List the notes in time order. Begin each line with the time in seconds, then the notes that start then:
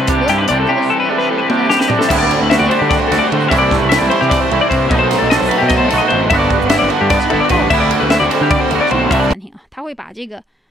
Already playing: E3
0.00 C3
0.07 C3 G3 C4 D4 E4 G4, kick, closed hi-hat
0.28 G2 E4 G4, snare, closed hi-hat
0.39 G4 B4
0.48 C2 C3 G3 C4 D4 E4 D5, closed hi-hat
0.60 A4
0.69 C3 G3 C4 E4 G4
0.89 E3 A4
1.00 B4
1.09 C3 G3 C4 D4 E4 A4
1.18 B4
1.29 G3 C4 E4 A4
1.38 B4
1.49 C3 G3 C4 D4 E4 G4, high tom
1.70 G4, snare
1.79 B4, snare
1.88 C3 G3 C4 D4 E4 D5, floor tom
1.99 A4, snare
2.09 D2 D3 G3 A3 B3 C4 F#4 E5, kick, crash
2.13 E4
2.19 D5
2.30 A3 C4 F#4, ride
2.40 D2 B4
2.50 D3 A3 C4 F#4 E5, snare, ride
2.59 D2 D5
2.69 G3 A3 C4 F#4 C5, ride
2.79 D3 G4
2.89 D5, kick, snare, ride
2.99 C5
3.08 D2 F#4 A4, ride
3.12 A3 C4, snare
3.19 D5
3.28 A2 C5
3.32 D3 A3 C4 F#4, ride
3.48 C2 C3 E3 G3 A3 C4 D4 E5, kick, ride
3.53 E4
3.59 D5
3.71 G3 A3 C4 E4, kick, snare, ride
3.78 C2 B4
3.89 C3 G3 C4 E4 E5, snare, ride
3.99 C2 D5
4.10 E3 G3 C4 E4 C5, ride
4.21 C3 G4
4.30 A3 D5, kick, snare, ride
4.40 C5
4.51 C2 G3 C4 E4 A4, ride
4.61 D5
4.70 G2 C3 G3 C4 E4 C5, kick, ride
4.89 B1 B2 F#3 A3 D#4 D#5, kick, ride
4.94 D#4
4.99 C5
5.11 F#3 A3 D#4, snare, ride
5.19 B1 A4
5.30 B2 F#3 A3 D#4 A4 D#5, snare, ride
5.38 B1 C5
5.49 F#3 A3 D#4 B4, ride
5.53 F#3
5.58 G4
5.63 B2
5.68 D#5, kick, snare, ride
5.78 C5
5.89 F#3 A3 D#4 A4, ride
5.93 B1 F#4
5.98 D#5
6.08 F#2 B2 C5, ride
6.12 A1 F#3 A3 D#4
6.30 G1 G2 D3 G3 B3 D4 E5, kick, ride
6.34 F#4
6.39 D5
6.50 G3 B3 D4, kick, ride
6.59 G1 B4
6.70 G2 D3 G3 E4 E5, snare, ride
6.74 B3 D4
6.79 G1 D5
6.84 F#4
6.90 D3 G3 B3 D4 B4, ride
7.01 G2 G4
7.10 B3 D5, kick, snare, ride
7.19 B4
7.30 G1 G3 B3 D4 E4 A4, ride
7.40 D5
7.44 F#4
7.49 A1 D3 G3 B3 D4 B4, kick, ride
7.70 D2 D3 G3 A3 B3 C4 E4 F#4 E5, kick, crash
7.80 D5
7.91 A3 C4 F#4, ride
8.00 D2 B4
8.10 D3 A3 C4 E4 F#4 E5, snare, ride
8.20 D2 F#4 D5
8.31 G3 A3 C4 F#4 C5, ride
8.41 D3 G4
8.51 D5, kick, ride
8.61 C5
8.71 D2 A3 C4 F#4 A4, ride
8.75 F#4
8.81 D5
8.91 B1 A2 D3 A3 C4 F#4 C5, ride
9.11 C2 C3 G3 C4 D4 E4 E5, kick, ride
9.20 D5